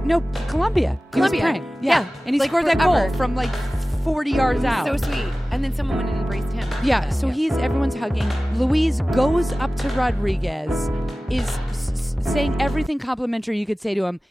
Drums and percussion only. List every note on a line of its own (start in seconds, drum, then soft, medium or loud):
0.16 cajon slap soft
0.35 cajon slap loud
0.55 cajon slap soft
0.75 cajon slap soft
1.15 cajon slap soft
1.55 cajon slap soft
1.75 cajon slap soft
1.85 cajon slap soft
1.94 cajon slap loud
2.14 cajon slap medium
2.34 cajon slap soft
2.44 cajon slap loud
2.74 cajon slap soft
2.94 cajon slap medium
3.14 cajon slap medium
3.44 cajon slap loud
3.53 cajon slap loud
3.73 cajon slap soft
3.93 cajon slap soft
4.13 cajon slap soft
4.33 cajon slap soft
4.53 cajon slap medium
4.73 cajon slap medium
4.93 cajon slap soft
5.03 cajon slap loud
5.12 cajon slap loud
5.32 cajon slap medium
5.52 cajon slap soft
5.92 cajon slap soft
6.12 cajon slap soft
6.32 cajon slap medium
6.62 cajon slap loud
6.71 cajon slap loud
6.91 cajon slap soft
7.11 cajon slap soft
7.31 cajon slap soft
7.51 cajon slap soft
7.71 cajon slap medium
7.91 cajon slap soft
7.96 cajon slap soft
8.01 cajon slap soft
8.05 cajon slap soft
8.10 cajon slap soft
8.20 cajon slap loud
8.30 cajon slap loud
8.50 cajon slap soft
8.60 cajon slap soft
8.70 cajon slap soft
9.10 cajon slap soft
9.30 cajon slap soft
9.50 cajon slap medium
9.79 cajon slap loud
9.89 cajon slap loud
10.09 cajon slap soft
10.29 cajon slap soft
10.49 cajon slap soft
10.69 cajon slap soft
10.89 cajon slap medium
11.08 cajon slap medium
11.28 cajon slap medium
11.38 cajon slap loud
11.48 cajon slap loud
11.68 cajon slap medium
11.88 cajon slap soft
12.28 cajon slap soft
12.47 cajon slap medium
12.67 cajon slap medium